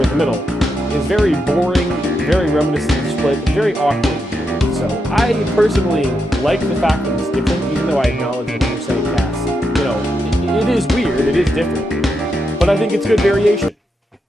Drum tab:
HH |xxxx-xxxxxxx-xxx|xxxx-xxxxxxx-xxx|xxxx-xxxxxxx-xxx|xxxx-xxxxxxx-xxx|
CP |----x-------x---|----x-------x---|----x-------x---|----x-------x---|
SD |----o-------o---|----o-------o---|----o-------o---|----o-------o---|
BD |o---o---o---o---|o---o---o---o---|o---o---o---o---|o---o---o---o---|

HH |xxxx-xxxxxxx-xxx|xxxx-xxxxxxx-xxx|
CP |----x-------x---|----x-------x---|
SD |----o-------o---|----o-------o---|
BD |o---o---o---o---|o---o---o---o---|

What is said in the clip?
in the middle is very boring, very reminiscent of Split, and very awkward to deal with. So I personally like the fact that it's different, even though I acknowledge that what you're saying, Cass. You know, it, it is weird, it is different, but I think it's good variation.